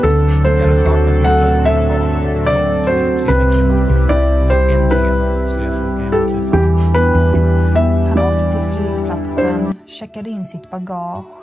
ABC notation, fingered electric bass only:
X:1
M:4/4
L:1/16
Q:1/4=74
K:Em
V:1 name="Fingered electric bass" clef=bass
D,,3 D,, D,,12 | C,,3 C,, C,,12 | E,,3 E,, E,,12 |]